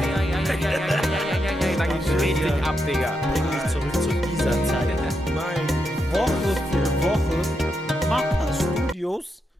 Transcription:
Already playing: D#3 C#4 D#4 F4 G4 A#4
0.03 A#4, darbuka tek, claves, shaker
0.15 D#2, kick, shaker
0.31 F4, darbuka ka
0.45 kick, open hi-hat, shaker
0.61 D#2 D#4, darbuka ka, shaker
0.75 shaker
0.89 A#3, darbuka ka, darbuka tek, darbuka dum
1.03 D#2 D#4, cross-stick, open hi-hat, shaker
1.20 A#4, shaker
1.32 A#4, kick, shaker
1.48 C#4, darbuka ka
1.61 D#2 G3 F4 A#4 C5, open hi-hat, darbuka tek, shaker
1.77 A#4, kick, shaker
1.90 cross-stick, shaker
2.04 C#2 G3 F4 C5
2.08 A#4
2.19 open hi-hat, darbuka tek, shaker
2.36 A#4, claves, shaker
2.48 D#2, kick, darbuka ka, shaker
2.65 D#4
2.78 open hi-hat, shaker
2.94 D#2 G4, shaker
3.07 shaker
3.22 C#4, darbuka tek, darbuka dum
3.35 D#2, cross-stick, open hi-hat, shaker
3.52 A#4, darbuka ka, claves, shaker
3.65 kick, darbuka tek, shaker
3.81 F4, darbuka ka, darbuka dum
3.93 D#2 G3 F4 C5, open hi-hat, darbuka tek, shaker
4.10 A#4, kick, claves, shaker
4.23 cross-stick, shaker
4.37 C#2 G3 D#4 F4 A#4 C5
4.52 open hi-hat, darbuka tek, shaker
4.69 G4, darbuka tek, shaker
4.81 D#2, kick, shaker
4.97 C#4, darbuka ka
5.10 kick, open hi-hat, shaker
5.27 D#2 A#4, darbuka ka, shaker
5.40 shaker
5.56 F4, darbuka ka, darbuka tek, darbuka dum
5.69 D#2, cross-stick, open hi-hat, shaker
5.85 A#4, shaker
5.98 kick, shaker
6.14 D#4, darbuka ka
6.26 D#2 G3 C4 F4 A#4, open hi-hat, darbuka tek, shaker
6.43 G4, kick, shaker
6.57 cross-stick, shaker
6.71 C#2 G3 C#4 F4 C5
6.75 A#4
6.85 open hi-hat, darbuka tek, shaker
7.02 A#4, claves, shaker
7.14 D#2, kick, darbuka ka, shaker
7.31 F4
7.44 open hi-hat, shaker
7.59 D#2 A#4, shaker
7.73 shaker
7.89 D#4, darbuka tek, darbuka dum
8.02 D#2, cross-stick, open hi-hat, shaker
8.18 G4, darbuka ka, claves, shaker
8.31 kick, darbuka tek, shaker
8.47 C#4, darbuka ka, darbuka dum
8.59 D#2 G3 F4 C5, open hi-hat, darbuka tek, shaker
8.76 A#4, kick, claves, shaker
8.89 cross-stick, shaker

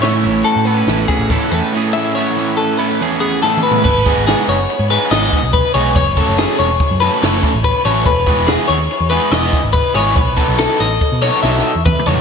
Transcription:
Already playing: A2 A3 F#4
0.02 A2 E3 A3 B3 C#4 E4 C#5, snare, closed hi-hat
0.14 C#4
0.23 A1 E3 A3 C#4 E4, closed hi-hat
0.44 F#4 A4, closed hi-hat
0.56 A2
0.65 A3 B3 C#4 E4 B4, closed hi-hat
0.77 C#4
0.87 A1 E2 E3 A3 C#4 E4, snare, closed hi-hat
0.98 F#4
1.08 B3 G#4, kick, snare, closed hi-hat
1.19 A1 C#4
1.30 A2 E3 A3 C#4 E4 A4, kick, snare, closed hi-hat
1.43 F#4
1.52 E2 A3 C#4 E4 B4, closed hi-hat
1.73 A2 E3 A3 C#4 E4 G#4
1.93 A3 C#4 E4 E5
2.15 A2 E3 A3 B3 C#4 E4 C#5
2.36 E3 A3 C#4 E4
2.57 A4 B4
2.78 A3 B3 C#4 E4 B4
3.01 E2 E3 A3 C#4 E4 G#4
3.20 B3 G#4
3.42 A2 E3 A3 C#4 E4 G#4 A4, snare
3.57 mid tom
3.63 G#3 A3 C#4 E4 B4
3.71 floor tom
3.84 G#1 B4, kick, crash
4.06 G#3 B3 D#4 G#4, kick, ride
4.17 G#1
4.27 G#3 B3 D#4 G#4, snare, ride
4.48 F#1 C#5, ride
4.70 ride
4.79 G#2
4.90 G#3 B3 D#4 G#4 B4, ride
5.11 G#1 G#3 B3 D#4 G#4 D#5, snare, ride
5.33 kick, ride
5.43 B1
5.53 B4, kick, ride
5.74 B1 G#3 B3 D#4 G#4 C#5, ride
5.95 F#1 C#5, kick, ride
6.17 F#3 A3 C#4 A4, kick, ride
6.28 F#1
6.38 F#3 A3 C#4 G#4 A4, snare, ride
6.59 E1 C#5, ride
6.80 kick, snare, ride
6.91 F#2
7.00 F#3 A3 C#4 A4 B4, snare, ride
7.22 F#1 F#3 A3 C#4 A4 C#5, snare, ride
7.43 kick, snare, ride
7.54 A1
7.64 B4, kick, ride
7.85 A1 F#3 A3 C#4 A4 C#5, ride
8.05 E1 B4, kick, ride
8.27 G#3 B3 E4 G#4, kick, snare, ride
8.38 E1
8.47 G#3 B3 E4 G#4, snare, ride
8.68 D#2 C#5, snare, ride
8.91 snare, ride
9.00 E2
9.10 G#3 B3 E4 G#4 B4, snare, ride
9.31 E1 G#3 B3 E4 G#4 D#5, snare, ride
9.53 kick, ride
9.64 G#1
9.73 B4, kick, snare, ride
9.95 G#1 G#3 B3 E4 G#4 C#5, ride
10.16 B1 B4, kick, ride
10.37 F#3 B3 D#4 A4, kick, snare, ride
10.48 B1
10.59 F#3 B3 D#4 A4, snare, ride
10.80 A1 D#5, snare, ride
11.01 kick, ride
11.12 B2
11.22 F#3 B3 D#4 A4 C#5, snare, ride
11.43 B1 F#3 B3 D#4 A4 E5, snare
11.59 snare
11.75 E2
11.86 B4, kick, mid tom
11.99 mid tom
12.07 E2 F#3 B3 D#4 A4 C#5
12.13 floor tom

